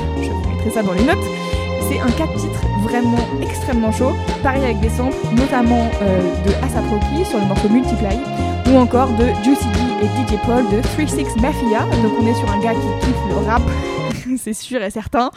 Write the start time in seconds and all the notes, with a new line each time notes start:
Already playing: D#3 A#3 C#4 F4 G4 A#4 A#5
0.03 D#2
0.16 D#2 C#4 F4 G4, open hi-hat
0.30 E2 F4 G4
0.43 F2 F3 C4 D#4 G#4 C5 C6, kick, closed hi-hat
0.71 D#4 G4, open hi-hat
0.85 F3
0.98 F3, kick, snare, clap, closed hi-hat
1.12 F2 G#3 D#4 G4
1.25 F3 D#4 G4, open hi-hat
1.53 F2 D#4 G4, kick, closed hi-hat
1.67 F3
1.80 F2 G#3 D#4 G4, open hi-hat
2.07 D#2 D#4 G4, kick, snare, clap, closed hi-hat
2.20 F3
2.34 A1 G#3 D#4 G4, open hi-hat
2.62 A#1 A#2 F3 G#3 A#3 C#4 A#4 A#5, kick, closed hi-hat
2.89 C#4 G#4, open hi-hat
3.04 A#2
3.17 A#2 F3, kick, snare, clap, closed hi-hat
3.30 A#1 C4 C#4 G#4
3.44 F1 F3 C4 D#4 G4 A4 A5, open hi-hat
3.60 snare
3.71 D#4 G4, kick, closed hi-hat
3.86 F1 F3
3.98 F2 A3 D#4 G4, open hi-hat
4.26 F3, kick, snare, clap, closed hi-hat
4.41 F1
4.54 C#2 A3 D#4 G4, open hi-hat
4.69 D2
4.81 D#2 D#3 A#3 C#4 D#4 F4 G4 D#5, kick, closed hi-hat
4.97 closed hi-hat
5.08 F4 G4, open hi-hat
5.24 D#3, closed hi-hat
5.38 D#3 A#3, kick, snare, clap, closed hi-hat
5.50 C#4 F4 G4, closed hi-hat
5.64 D#2 F4 G4, open hi-hat
5.79 snare, closed hi-hat
5.92 F4 G4, kick, closed hi-hat
6.05 F2 D#3 A#3, closed hi-hat
6.18 C#4 F4 G4, open hi-hat
6.34 D#2, closed hi-hat
6.47 D#2 F4 G4, kick, snare, clap, closed hi-hat
6.61 D#3 A#3, closed hi-hat
6.74 C#2 C#3 G#3 C4 D#4 F4 G#4 G#5, open hi-hat
6.88 closed hi-hat
7.02 C#2 C#3 G#3, kick, closed hi-hat
7.16 closed hi-hat
7.30 D#4 F4, open hi-hat
7.42 C#3, closed hi-hat
7.57 C#3 G#3, kick, snare, clap, closed hi-hat
7.69 C4 D#4 F4, closed hi-hat
7.84 C#2 D#4 F4 F5, open hi-hat
7.97 closed hi-hat
8.11 D#4 F4, kick, closed hi-hat
8.24 C#3 G#3, closed hi-hat
8.37 F2 C4 D#4 F4, open hi-hat
8.52 closed hi-hat
8.65 F1 C#3 G#3, kick, snare, clap, closed hi-hat
8.80 closed hi-hat
8.92 F1 F3 G#3 D#4 F4 G4 G#4 G#5, open hi-hat
9.06 D#4 G4, closed hi-hat
9.20 F3, kick, closed hi-hat
9.34 closed hi-hat
9.47 D#4 G4, open hi-hat
9.61 F2, closed hi-hat
9.74 F3, kick, snare, clap, closed hi-hat
9.88 G#3 D#4 G4, closed hi-hat
10.02 G#2 D#4 G4, open hi-hat
10.16 closed hi-hat
10.29 D#4 G4, kick, closed hi-hat
10.43 G#1 F3, closed hi-hat
10.56 G#3 D#4 G4, open hi-hat
10.70 A#1, closed hi-hat
10.83 G#1 D#4 G4, kick, snare, clap, closed hi-hat
10.98 F3, closed hi-hat
11.10 A#1 G#3 A#3 C4 C#4 G#4 A#4 A#5, open hi-hat
11.24 closed hi-hat
11.38 A#1 A#2 F3, kick, closed hi-hat
11.52 closed hi-hat
11.66 C#4 G#4, open hi-hat
11.78 A#2, closed hi-hat
11.93 A#2 F3, kick, snare, clap, closed hi-hat
12.06 C4 C#4 G#4, closed hi-hat
12.20 G#2 C#4 G#4, open hi-hat
12.33 closed hi-hat
12.47 C#4 G#4, kick, closed hi-hat
12.60 A#2 F3, closed hi-hat
12.74 G#1 C4 C#4 G#4, open hi-hat
12.88 closed hi-hat
13.02 C#2 A#2 F3, kick, snare, clap, closed hi-hat
13.16 closed hi-hat
13.30 D2 C4 C#4 G#4, open hi-hat
13.43 C#4 G#4, closed hi-hat
13.56 D#2 D#3 A#3 F4 G4 C5 C6, kick, closed hi-hat
13.71 closed hi-hat
13.83 F4 G4, open hi-hat
13.97 D#3, closed hi-hat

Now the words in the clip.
Je vous mettrai ça dans les notes. C'est un 4 titres vraiment extrêmement chaud. Pareil avec des samples, notamment euh, de ASAP Rocky sur le morceau Multiply, ou encore de Juicy G et DJ Paul de 3-6 Mafia. Donc on est sur un gars qui kiffe le rap, c'est sûr et certain.